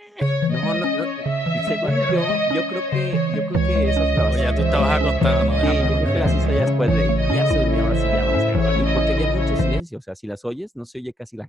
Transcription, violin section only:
0, 0, Header, 1, 2, 480
1, 0, Start_track
1, 0, Key_signature, 4, "minor"
1, 0, Tempo, 416667
1, 248, Time_signature, 4, 2, 24, 8
1, 11292, End_track
2, 0, Start_track
2, 0, Title_t, "Violin section"
2, 0, Program_c, 0, 48
2, 241, Note_on_c, 0, 73, 98
2, 589, Note_off_c, 0, 73, 0
2, 620, Note_on_c, 0, 75, 84
2, 1175, Note_off_c, 0, 75, 0
2, 1210, Note_on_c, 0, 73, 67
2, 1437, Note_off_c, 0, 73, 0
2, 1447, Note_on_c, 0, 76, 80
2, 2124, Note_off_c, 0, 76, 0
2, 2172, Note_on_c, 0, 73, 115
2, 2515, Note_off_c, 0, 73, 0
2, 2535, Note_on_c, 0, 75, 93
2, 3092, Note_off_c, 0, 75, 0
2, 3133, Note_on_c, 0, 73, 86
2, 3358, Note_off_c, 0, 73, 0
2, 3368, Note_on_c, 0, 72, 82
2, 3596, Note_off_c, 0, 72, 0
2, 3599, Note_on_c, 0, 73, 87
2, 3831, Note_off_c, 0, 73, 0
2, 4089, Note_on_c, 0, 73, 107
2, 4434, Note_off_c, 0, 73, 0
2, 4450, Note_on_c, 0, 75, 88
2, 5009, Note_off_c, 0, 75, 0
2, 5047, Note_on_c, 0, 73, 80
2, 5275, Note_off_c, 0, 73, 0
2, 5290, Note_on_c, 0, 76, 93
2, 5966, Note_off_c, 0, 76, 0
2, 6000, Note_on_c, 0, 73, 125
2, 6349, Note_off_c, 0, 73, 0
2, 6366, Note_on_c, 0, 75, 94
2, 6927, Note_off_c, 0, 75, 0
2, 6970, Note_on_c, 0, 73, 93
2, 7197, Note_off_c, 0, 73, 0
2, 7203, Note_on_c, 0, 72, 87
2, 7433, Note_off_c, 0, 72, 0
2, 7446, Note_on_c, 0, 73, 93
2, 7675, Note_off_c, 0, 73, 0
2, 7924, Note_on_c, 0, 73, 109
2, 8271, Note_off_c, 0, 73, 0
2, 8294, Note_on_c, 0, 75, 94
2, 8852, Note_off_c, 0, 75, 0
2, 8888, Note_on_c, 0, 73, 85
2, 9116, Note_off_c, 0, 73, 0
2, 9130, Note_on_c, 0, 76, 86
2, 9806, Note_off_c, 0, 76, 0
2, 9846, Note_on_c, 0, 73, 124
2, 10192, Note_off_c, 0, 73, 0
2, 10213, Note_on_c, 0, 75, 92
2, 10771, Note_off_c, 0, 75, 0
2, 10807, Note_on_c, 0, 73, 89
2, 11035, Note_off_c, 0, 73, 0
2, 11053, Note_on_c, 0, 72, 83
2, 11279, Note_off_c, 0, 72, 0
2, 11292, End_track
0, 0, End_of_file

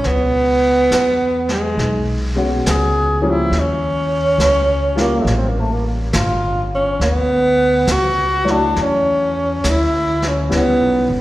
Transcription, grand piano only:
0, 0, Header, 1, 2, 480
1, 0, Start_track
1, 0, Tempo, 872093
1, 20, Time_signature, 4, 2, 24, 8
1, 6169, End_track
2, 0, Start_track
2, 0, Title_t, "Grand piano"
2, 0, Program_c, 0, 0
2, 0, Control_c, 0, 64, 127
2, 26, Control_c, 0, 64, 0
2, 131, Control_c, 0, 64, 127
2, 1299, Note_on_c, 0, 56, 58
2, 1302, Note_on_c, 0, 59, 55
2, 1303, Note_on_c, 0, 61, 57
2, 1308, Note_on_c, 0, 66, 66
2, 1444, Note_off_c, 0, 56, 0
2, 1445, Note_off_c, 0, 59, 0
2, 1446, Note_off_c, 0, 61, 0
2, 1448, Note_off_c, 0, 66, 0
2, 1770, Note_on_c, 0, 55, 59
2, 1772, Note_on_c, 0, 61, 59
2, 1773, Note_on_c, 0, 58, 48
2, 1778, Note_on_c, 0, 53, 64
2, 1919, Note_off_c, 0, 55, 0
2, 1920, Note_off_c, 0, 61, 0
2, 1921, Note_off_c, 0, 58, 0
2, 1923, Note_off_c, 0, 53, 0
2, 1949, Control_c, 0, 64, 0
2, 2047, Control_c, 0, 64, 127
2, 2727, Note_on_c, 0, 55, 62
2, 2731, Note_on_c, 0, 58, 62
2, 2733, Note_on_c, 0, 65, 74
2, 2734, Note_on_c, 0, 61, 59
2, 3339, Note_off_c, 0, 55, 0
2, 3342, Note_off_c, 0, 58, 0
2, 3343, Note_off_c, 0, 61, 0
2, 3343, Note_off_c, 0, 65, 0
2, 3865, Control_c, 0, 64, 0
2, 3971, Control_c, 0, 64, 127
2, 4648, Note_on_c, 0, 54, 64
2, 4650, Note_on_c, 0, 73, 60
2, 4651, Note_on_c, 0, 57, 58
2, 4653, Note_on_c, 0, 64, 71
2, 5261, Note_off_c, 0, 54, 0
2, 5262, Note_off_c, 0, 57, 0
2, 5262, Note_off_c, 0, 73, 0
2, 5263, Note_off_c, 0, 64, 0
2, 5775, Note_on_c, 0, 55, 55
2, 5778, Note_on_c, 0, 59, 56
2, 5783, Control_c, 0, 64, 0
2, 5783, Note_on_c, 0, 61, 49
2, 5783, Note_on_c, 0, 64, 66
2, 5885, Control_c, 0, 64, 127
2, 6065, Note_off_c, 0, 55, 0
2, 6066, Note_off_c, 0, 59, 0
2, 6068, Note_off_c, 0, 61, 0
2, 6068, Note_off_c, 0, 64, 0
2, 6169, End_track
0, 0, End_of_file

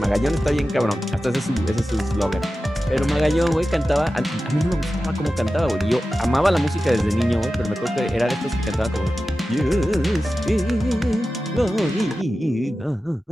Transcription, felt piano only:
0, 0, Header, 1, 2, 480
1, 0, Start_track
1, 0, Tempo, 434783
1, 49, Time_signature, 4, 2, 24, 8
1, 14161, End_track
2, 0, Start_track
2, 0, Title_t, "Felt piano"
2, 0, Program_c, 0, 0
2, 32, Note_on_c, 0, 72, 99
2, 272, Note_on_c, 0, 67, 99
2, 288, Note_off_c, 0, 72, 0
2, 1676, Note_off_c, 0, 67, 0
2, 2194, Note_on_c, 0, 67, 91
2, 2435, Note_on_c, 0, 69, 98
2, 2449, Note_off_c, 0, 67, 0
2, 2672, Note_on_c, 0, 76, 108
2, 2690, Note_off_c, 0, 69, 0
2, 2912, Note_on_c, 0, 74, 107
2, 2928, Note_off_c, 0, 76, 0
2, 3255, Note_off_c, 0, 74, 0
2, 3272, Note_on_c, 0, 72, 101
2, 3615, Note_off_c, 0, 72, 0
2, 3635, Note_on_c, 0, 71, 96
2, 3690, Note_off_c, 0, 71, 0
2, 3873, Note_on_c, 0, 72, 101
2, 4104, Note_off_c, 0, 72, 0
2, 4112, Note_on_c, 0, 76, 111
2, 5516, Note_off_c, 0, 76, 0
2, 5793, Note_on_c, 0, 72, 99
2, 6033, Note_on_c, 0, 75, 100
2, 6048, Note_off_c, 0, 72, 0
2, 6089, Note_off_c, 0, 75, 0
2, 6270, Note_on_c, 0, 75, 101
2, 6750, Note_on_c, 0, 77, 106
2, 6774, Note_off_c, 0, 75, 0
2, 7229, Note_on_c, 0, 80, 109
2, 7254, Note_off_c, 0, 77, 0
2, 7711, Note_on_c, 0, 72, 100
2, 7733, Note_off_c, 0, 80, 0
2, 7943, Note_off_c, 0, 72, 0
2, 7950, Note_on_c, 0, 75, 102
2, 8174, Note_off_c, 0, 75, 0
2, 8191, Note_on_c, 0, 75, 102
2, 8670, Note_on_c, 0, 77, 104
2, 8695, Note_off_c, 0, 75, 0
2, 9148, Note_on_c, 0, 80, 106
2, 9174, Note_off_c, 0, 77, 0
2, 9629, Note_on_c, 0, 69, 94
2, 9653, Note_off_c, 0, 80, 0
2, 9685, Note_off_c, 0, 69, 0
2, 9869, Note_on_c, 0, 72, 100
2, 10575, Note_off_c, 0, 72, 0
2, 10591, Note_on_c, 0, 72, 95
2, 11312, Note_on_c, 0, 74, 90
2, 11342, Note_off_c, 0, 72, 0
2, 12956, Note_off_c, 0, 74, 0
2, 13477, Note_on_c, 0, 67, 77
2, 13929, Note_off_c, 0, 67, 0
2, 13953, Note_on_c, 0, 71, 89
2, 14161, Note_off_c, 0, 71, 0
2, 14161, End_track
0, 0, End_of_file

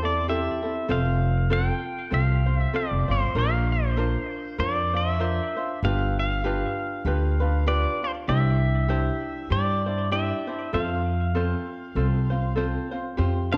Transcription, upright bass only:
0, 0, Header, 1, 2, 480
1, 0, Start_track
1, 0, Key_signature, -1, "major"
1, 0, Tempo, 613497
1, 706, Time_signature, 4, 2, 24, 8
1, 10623, End_track
2, 0, Start_track
2, 0, Title_t, "Upright bass"
2, 0, Program_c, 0, 32
2, 0, Note_on_c, 0, 40, 89
2, 366, Note_off_c, 0, 40, 0
2, 697, Note_on_c, 0, 29, 93
2, 1324, Note_off_c, 0, 29, 0
2, 1659, Note_on_c, 0, 36, 91
2, 2063, Note_off_c, 0, 36, 0
2, 2279, Note_on_c, 0, 29, 77
2, 2406, Note_off_c, 0, 29, 0
2, 2413, Note_on_c, 0, 31, 79
2, 2509, Note_off_c, 0, 31, 0
2, 2516, Note_on_c, 0, 33, 74
2, 2612, Note_off_c, 0, 33, 0
2, 2619, Note_on_c, 0, 34, 94
2, 3246, Note_off_c, 0, 34, 0
2, 3588, Note_on_c, 0, 41, 85
2, 4213, Note_off_c, 0, 41, 0
2, 4556, Note_on_c, 0, 31, 94
2, 5179, Note_off_c, 0, 31, 0
2, 5513, Note_on_c, 0, 38, 85
2, 6137, Note_off_c, 0, 38, 0
2, 6480, Note_on_c, 0, 36, 95
2, 7102, Note_off_c, 0, 36, 0
2, 7437, Note_on_c, 0, 43, 87
2, 8060, Note_off_c, 0, 43, 0
2, 8398, Note_on_c, 0, 41, 92
2, 9019, Note_off_c, 0, 41, 0
2, 9354, Note_on_c, 0, 36, 89
2, 9976, Note_off_c, 0, 36, 0
2, 10315, Note_on_c, 0, 41, 90
2, 10623, Note_off_c, 0, 41, 0
2, 10623, End_track
0, 0, End_of_file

